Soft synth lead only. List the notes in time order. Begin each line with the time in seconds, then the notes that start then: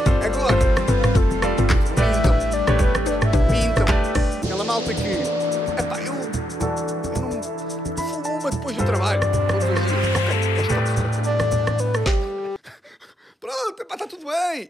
Already playing: D5
0.29 D5
0.34 C5
0.89 B4
1.16 A4
1.99 E5
2.53 D5
2.81 B4
3.08 D5
3.24 E5
4.98 D5
9.08 D5
9.62 C5
9.89 C5
10.32 A4
11.25 D5
11.80 B4
11.96 A4
12.07 G4